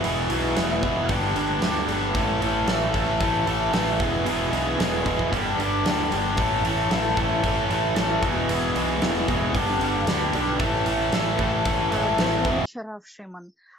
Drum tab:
HH |o-o-o-o-o-o-o-o-|o-o-o-o-o-o-o-o-|o-o-o-o-o-o-o-o-|o-o-o-o-o-o-o-o-|
SD |----o-------o---|----o-------o---|----o-------o---|----o-------o---|
BD |------o-o-------|o-----o-o-----o-|------ooo-------|o-----o-o-----o-|

HH |o-o-o-o-o-o-o-o-|o-o-o-o-o-o-o-o-|
SD |----o-------o---|----o-------o---|
BD |------o-o-------|o-----o-o-----o-|